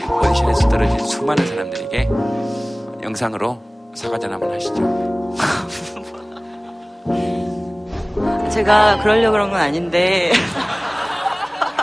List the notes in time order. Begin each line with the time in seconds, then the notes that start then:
Already playing: G#3 C4 D#4 F4 A#4 D#5
0.08 F4 A#4, muted fingered electric bass stroke
0.23 C#2 F4 C5, shaker
0.46 G#4 C#5
0.57 A#1 G#3 A#3, kick, closed hi-hat
0.63 C#4 E4
0.73 F4
0.84 snare
0.99 closed hi-hat, shaker
1.21 G#4
1.35 A#4, snare, closed hi-hat
1.59 C#5
1.75 closed hi-hat, shaker
1.98 A1
2.08 A#2 G#3
2.12 C4 C#4 D#4
2.18 F4
4.04 F4 A#4
4.42 F4 C5
4.65 D#4 G#4
4.75 D#2 F#3
4.79 A#3 C#4
4.84 F4
7.05 D#2 F3 A#3 C#4
7.10 F#3 F4
8.17 G#3 C4
8.23 D#4 F4